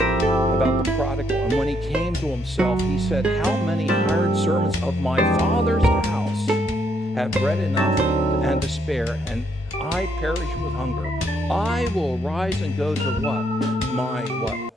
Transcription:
0.00 0.18 A1 medium
0.00 0.81 F3 medium
0.00 0.81 C4 medium
0.00 0.82 E4 medium
0.00 0.81 G4 medium
0.00 0.81 A4 medium
0.00 0.20 A#4 medium
0.20 0.83 G1 medium
0.20 0.64 A4 medium
0.20 kick soft
0.20 ride medium
0.65 0.85 C4 medium
0.85 1.48 G1 medium
0.85 1.29 E4 medium
0.85 kick soft
0.85 hi-hat pedal medium
0.85 ride medium
1.29 1.50 G4 medium
1.29 ride soft
1.49 2.13 A1 medium
1.49 1.94 A4 medium
1.49 kick soft
1.49 ride medium
1.95 2.07 C5 loud
2.14 2.78 C2 medium
2.14 kick soft
2.14 hi-hat pedal medium
2.14 ride medium
2.59 3.20 F#3 medium
2.59 3.20 F#4 medium
2.79 3.42 G#1 medium
2.79 kick soft
2.79 ride medium
3.25 3.45 G#3 medium
3.25 3.44 G#4 medium
3.44 4.07 G#2 medium
3.44 3.88 C4 medium
3.44 3.88 C5 medium
3.44 kick soft
3.44 hi-hat pedal medium
3.44 ride medium
3.88 4.70 F3 medium
3.88 4.70 G3 medium
3.88 4.70 A#3 medium
3.88 4.70 C4 medium
3.88 4.70 D4 medium
3.88 4.70 G4 medium
3.88 4.71 A4 medium
3.88 ride soft
4.09 4.72 G2 medium
4.09 kick soft
4.09 ride medium
4.74 5.37 F2 medium
4.74 kick soft
4.74 hi-hat pedal medium
4.74 ride medium
5.17 5.99 E3 medium
5.17 5.99 G#3 medium
5.17 6.00 C4 medium
5.17 6.00 D4 medium
5.17 6.00 G4 medium
5.17 5.79 C5 medium
5.38 6.02 E2 loud
5.38 kick soft
5.38 ride medium
5.83 6.45 A#4 medium
5.83 kick medium
6.03 6.66 G#2 medium
6.03 kick soft
6.03 hi-hat pedal medium
6.03 ride medium
6.26 snare soft
6.48 7.30 A4 medium
6.48 snare soft
6.48 ride medium
6.68 7.31 A2 medium
6.68 kick soft
6.68 ride medium
7.33 7.96 G2 loud
7.33 7.96 C5 medium
7.33 kick soft
7.33 hi-hat pedal medium
7.33 ride medium
7.77 8.59 F#3 medium
7.77 8.58 C4 medium
7.77 8.59 D4 medium
7.77 8.59 D#4 medium
7.77 8.59 A4 medium
7.77 ride soft
7.97 8.61 D2 loud
7.97 9.04 C5 medium
7.97 kick soft
7.97 ride medium
8.62 9.25 D#2 medium
8.62 kick soft
8.62 hi-hat pedal medium
8.62 ride medium
9.06 ride medium
9.27 9.68 G1 medium
9.27 kick soft
9.27 ride medium
9.71 9.82 G1 soft
9.71 9.93 G4 medium
9.71 ride soft
9.91 10.55 A#1 medium
9.91 kick soft
9.91 hi-hat pedal medium
9.91 ride medium
9.97 11.00 F4 medium
10.36 ride medium
10.56 11.20 D2 medium
10.56 kick soft
11.04 11.23 E4 medium
11.21 11.85 E2 medium
11.21 kick soft
11.21 hi-hat pedal medium
11.21 ride medium
11.27 11.68 D4 medium
11.65 11.88 F4 medium
11.65 ride soft
11.86 12.50 F2 medium
11.86 kick soft
11.86 ride medium
12.52 13.15 G2 medium
12.52 kick soft
12.52 hi-hat pedal medium
12.52 ride medium
12.96 13.18 A#4 loud
12.96 snare soft
12.96 ride medium
13.17 13.80 A2 medium
13.17 kick soft
13.24 14.26 A4 medium
13.61 snare medium
13.81 14.45 C3 medium
13.81 kick soft
13.81 hi-hat pedal medium
13.81 ride medium
14.26 14.48 G4 medium
14.26 ride soft
14.47 14.69 A#2 medium
14.47 kick soft
14.47 ride medium
14.52 14.69 F4 medium

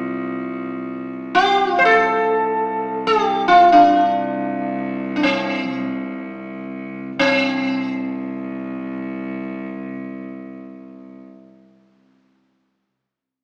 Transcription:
0.00 1.81 C2 medium
0.00 0.86 F4 medium
1.35 1.80 G4 medium
1.79 7.18 C2 medium
1.79 1.85 C5 medium
1.85 3.10 A4 medium
3.07 3.48 G4 medium
3.48 3.72 F4 medium
3.72 5.15 D4 medium
5.16 5.23 D4 soft
5.23 6.71 C4 medium
7.19 11.26 C2 medium
7.19 11.88 C4 medium

